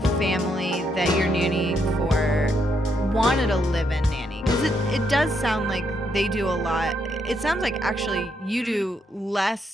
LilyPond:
<<
  \new Staff \with { instrumentName = "Upright piano" } { \time 6/8 \key aes \major \tempo 4. = 46 <bes des' ees' aes'>4 r8 <des' ees' f' g'>4 r8 | <c' g' aes' bes'>4 r8 <c' g' aes' bes'>4 r8 | <c' g' aes' bes'>2.~ | <c' g' aes' bes'>2. | }
  \new Staff \with { instrumentName = "Upright piano" } { \clef bass \time 6/8 \key aes \major ees4. ees4. | aes,4. r4. | aes,,2.~ | aes,,2. | }
  \new Staff \with { instrumentName = "Tonewheel organ" } { \time 6/8 \key aes \major <des' aes'>4 <des' g' bes'>4 <des' g' bes'>4 | <ees' aes'>2 r4 | <aes bes c'' g''>2.~ | <aes bes c'' g''>2. | }
  \new Staff \with { instrumentName = "Tonewheel organ" } { \clef bass \time 6/8 \key aes \major <f aes>8 r4 <f g des'>4. | <aes bes c'>8 r2 r8 | r2. | r2. | }
  \new Staff \with { instrumentName = "Upright bass" } { \clef bass \time 6/8 \key aes \major ees,4. ees,4 g,,8 | aes,,4. c,4 g,,8 | aes,,2.~ | aes,,2. | }
  \new DrumStaff \with { instrumentName = "Drums" } \drummode { \time 6/8 <hh bd>8 hh8 hh8 <hh sn>8 hh8 hh8 | <hh bd>8 hh8 hh8 <hh sn>8 hh8 <hh bd>8 | <hho bd sn>4. r4. | r4. r4. | }
>>